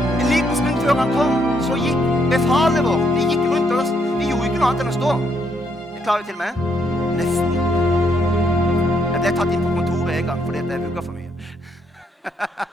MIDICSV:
0, 0, Header, 1, 13, 480
1, 0, Start_track
1, 0, Key_signature, -4, "minor"
1, 0, Tempo, 946372
1, 371, Tempo, 1047120
1, 851, Time_signature, 4, 2, 24, 8
1, 851, Tempo, 1183432
1, 2291, Tempo, 1224490
1, 2771, Tempo, 1111111
1, 3731, Tempo, 1142857
1, 5099, End_track
2, 0, Start_track
2, 0, Title_t, "Violin section"
2, 0, Program_c, 0, 48
2, 4, Note_on_c, 0, 80, 44
2, 124, Note_on_c, 0, 83, 46
2, 125, Note_off_c, 0, 80, 0
2, 244, Note_on_c, 0, 86, 43
2, 246, Note_off_c, 0, 83, 0
2, 369, Note_off_c, 0, 86, 0
2, 371, Note_on_c, 0, 72, 43
2, 476, Note_off_c, 0, 72, 0
2, 481, Note_on_c, 0, 76, 41
2, 600, Note_off_c, 0, 76, 0
2, 601, Note_on_c, 0, 79, 41
2, 723, Note_off_c, 0, 79, 0
2, 723, Note_on_c, 0, 82, 37
2, 850, Note_on_c, 0, 72, 44
2, 851, Note_off_c, 0, 82, 0
2, 959, Note_off_c, 0, 72, 0
2, 971, Note_on_c, 0, 77, 39
2, 1088, Note_off_c, 0, 77, 0
2, 1088, Note_on_c, 0, 80, 34
2, 1204, Note_on_c, 0, 84, 38
2, 1206, Note_off_c, 0, 80, 0
2, 1322, Note_on_c, 0, 80, 40
2, 1324, Note_off_c, 0, 84, 0
2, 1444, Note_off_c, 0, 80, 0
2, 1445, Note_on_c, 0, 77, 35
2, 1565, Note_off_c, 0, 77, 0
2, 1566, Note_on_c, 0, 72, 38
2, 1687, Note_off_c, 0, 72, 0
2, 1687, Note_on_c, 0, 77, 37
2, 1809, Note_off_c, 0, 77, 0
2, 1812, Note_on_c, 0, 80, 38
2, 1923, Note_off_c, 0, 80, 0
2, 1931, Note_on_c, 0, 84, 37
2, 2048, Note_on_c, 0, 80, 33
2, 2051, Note_off_c, 0, 84, 0
2, 2170, Note_off_c, 0, 80, 0
2, 2170, Note_on_c, 0, 77, 32
2, 2292, Note_off_c, 0, 77, 0
2, 2294, Note_on_c, 0, 72, 33
2, 2413, Note_off_c, 0, 72, 0
2, 2414, Note_on_c, 0, 77, 33
2, 2536, Note_off_c, 0, 77, 0
2, 2538, Note_on_c, 0, 80, 32
2, 2659, Note_off_c, 0, 80, 0
2, 2659, Note_on_c, 0, 84, 31
2, 2773, Note_off_c, 0, 84, 0
2, 2773, Note_on_c, 0, 72, 48
2, 4613, Note_off_c, 0, 72, 0
2, 5099, End_track
3, 0, Start_track
3, 0, Title_t, "Violin section"
3, 0, Program_c, 1, 48
3, 0, Note_on_c, 1, 80, 55
3, 370, Note_off_c, 1, 80, 0
3, 372, Note_on_c, 1, 79, 48
3, 842, Note_off_c, 1, 79, 0
3, 854, Note_on_c, 1, 77, 46
3, 2667, Note_off_c, 1, 77, 0
3, 2771, Note_on_c, 1, 77, 45
3, 4611, Note_off_c, 1, 77, 0
3, 5099, End_track
4, 0, Start_track
4, 0, Title_t, "Flute"
4, 0, Program_c, 2, 73
4, 0, Note_on_c, 2, 74, 48
4, 371, Note_on_c, 2, 76, 64
4, 378, Note_off_c, 2, 74, 0
4, 849, Note_off_c, 2, 76, 0
4, 852, Note_on_c, 2, 77, 52
4, 2276, Note_off_c, 2, 77, 0
4, 2770, Note_on_c, 2, 77, 52
4, 4610, Note_off_c, 2, 77, 0
4, 5099, End_track
5, 0, Start_track
5, 0, Title_t, "French horn section"
5, 0, Program_c, 3, 60
5, 0, Note_on_c, 3, 62, 61
5, 370, Note_off_c, 3, 62, 0
5, 370, Note_on_c, 3, 64, 62
5, 849, Note_on_c, 3, 65, 57
5, 851, Note_off_c, 3, 64, 0
5, 2291, Note_off_c, 3, 65, 0
5, 2773, Note_on_c, 3, 65, 56
5, 4613, Note_off_c, 3, 65, 0
5, 5099, End_track
6, 0, Start_track
6, 0, Title_t, "Clarinet"
6, 0, Program_c, 4, 71
6, 0, Note_on_c, 4, 59, 51
6, 367, Note_on_c, 4, 60, 59
6, 374, Note_off_c, 4, 59, 0
6, 849, Note_off_c, 4, 60, 0
6, 854, Note_on_c, 4, 60, 53
6, 2277, Note_off_c, 4, 60, 0
6, 2773, Note_on_c, 4, 65, 47
6, 4612, Note_off_c, 4, 65, 0
6, 5099, End_track
7, 0, Start_track
7, 0, Title_t, "Harp"
7, 0, Program_c, 5, 46
7, 0, Note_on_c, 5, 47, 43
7, 0, Note_on_c, 5, 56, 39
7, 0, Note_on_c, 5, 62, 36
7, 0, Note_on_c, 5, 65, 35
7, 276, Note_on_c, 5, 48, 40
7, 300, Note_on_c, 5, 55, 34
7, 321, Note_on_c, 5, 60, 34
7, 343, Note_off_c, 5, 47, 0
7, 344, Note_on_c, 5, 70, 33
7, 354, Note_off_c, 5, 56, 0
7, 366, Note_off_c, 5, 62, 0
7, 377, Note_off_c, 5, 65, 0
7, 765, Note_on_c, 5, 53, 37
7, 786, Note_on_c, 5, 56, 31
7, 800, Note_off_c, 5, 60, 0
7, 806, Note_on_c, 5, 60, 33
7, 828, Note_on_c, 5, 68, 33
7, 830, Note_off_c, 5, 48, 0
7, 840, Note_off_c, 5, 55, 0
7, 859, Note_off_c, 5, 70, 0
7, 2355, Note_off_c, 5, 53, 0
7, 2372, Note_off_c, 5, 56, 0
7, 2389, Note_off_c, 5, 60, 0
7, 2408, Note_off_c, 5, 68, 0
7, 2771, Note_on_c, 5, 53, 37
7, 2801, Note_on_c, 5, 56, 37
7, 2830, Note_on_c, 5, 60, 34
7, 2861, Note_on_c, 5, 65, 38
7, 2892, Note_on_c, 5, 68, 38
7, 2922, Note_on_c, 5, 72, 41
7, 4611, Note_off_c, 5, 53, 0
7, 4640, Note_off_c, 5, 56, 0
7, 4668, Note_off_c, 5, 60, 0
7, 4699, Note_off_c, 5, 65, 0
7, 4728, Note_off_c, 5, 68, 0
7, 4758, Note_off_c, 5, 72, 0
7, 5099, End_track
8, 0, Start_track
8, 0, Title_t, "Viola section"
8, 0, Program_c, 6, 48
8, 0, Note_on_c, 6, 59, 55
8, 369, Note_off_c, 6, 59, 0
8, 369, Note_on_c, 6, 58, 50
8, 1324, Note_off_c, 6, 58, 0
8, 1325, Note_on_c, 6, 56, 44
8, 2665, Note_off_c, 6, 56, 0
8, 2771, Note_on_c, 6, 56, 50
8, 4611, Note_off_c, 6, 56, 0
8, 5099, End_track
9, 0, Start_track
9, 0, Title_t, "Cor anglais"
9, 0, Program_c, 7, 69
9, 0, Note_on_c, 7, 53, 60
9, 365, Note_off_c, 7, 53, 0
9, 368, Note_on_c, 7, 55, 57
9, 848, Note_on_c, 7, 56, 52
9, 854, Note_off_c, 7, 55, 0
9, 2291, Note_off_c, 7, 56, 0
9, 2767, Note_on_c, 7, 65, 52
9, 4607, Note_off_c, 7, 65, 0
9, 5099, End_track
10, 0, Start_track
10, 0, Title_t, "Trombone section"
10, 0, Program_c, 8, 61
10, 0, Note_on_c, 8, 53, 67
10, 0, Note_on_c, 8, 59, 49
10, 364, Note_on_c, 8, 55, 45
10, 366, Note_off_c, 8, 53, 0
10, 366, Note_on_c, 8, 58, 40
10, 368, Note_off_c, 8, 59, 0
10, 848, Note_off_c, 8, 55, 0
10, 848, Note_on_c, 8, 53, 40
10, 849, Note_off_c, 8, 58, 0
10, 850, Note_on_c, 8, 56, 41
10, 2582, Note_off_c, 8, 56, 0
10, 2597, Note_off_c, 8, 53, 0
10, 2769, Note_on_c, 8, 56, 46
10, 2771, Note_on_c, 8, 53, 41
10, 4609, Note_off_c, 8, 56, 0
10, 4611, Note_off_c, 8, 53, 0
10, 5099, End_track
11, 0, Start_track
11, 0, Title_t, "Cello section"
11, 0, Program_c, 10, 48
11, 0, Note_on_c, 10, 47, 58
11, 290, Note_off_c, 10, 47, 0
11, 371, Note_on_c, 10, 48, 58
11, 766, Note_off_c, 10, 48, 0
11, 852, Note_on_c, 10, 41, 47
11, 1246, Note_off_c, 10, 41, 0
11, 1812, Note_on_c, 10, 36, 41
11, 2213, Note_off_c, 10, 36, 0
11, 2772, Note_on_c, 10, 41, 51
11, 4612, Note_off_c, 10, 41, 0
11, 5099, End_track
12, 0, Start_track
12, 0, Title_t, "Timpani"
12, 0, Program_c, 11, 47
12, 2773, Note_on_c, 11, 41, 36
12, 4613, Note_off_c, 11, 41, 0
12, 5099, End_track
13, 0, Start_track
13, 0, Title_t, "Double bass section"
13, 0, Program_c, 12, 48
13, 0, Note_on_c, 12, 35, 52
13, 287, Note_off_c, 12, 35, 0
13, 369, Note_on_c, 12, 36, 48
13, 765, Note_off_c, 12, 36, 0
13, 849, Note_on_c, 12, 29, 50
13, 1244, Note_off_c, 12, 29, 0
13, 1810, Note_on_c, 12, 36, 42
13, 2212, Note_off_c, 12, 36, 0
13, 2773, Note_on_c, 12, 29, 51
13, 4613, Note_off_c, 12, 29, 0
13, 5099, End_track
0, 0, End_of_file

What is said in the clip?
en liten stund før han kom, så gikk befalet vårt det gikk rundt. og Vi gjorde ikke noe annet enn å stå. Det klarer vi til og med. Nesten. Jeg ble tatt inn på kontoret en gang fordi jeg vugga for mye.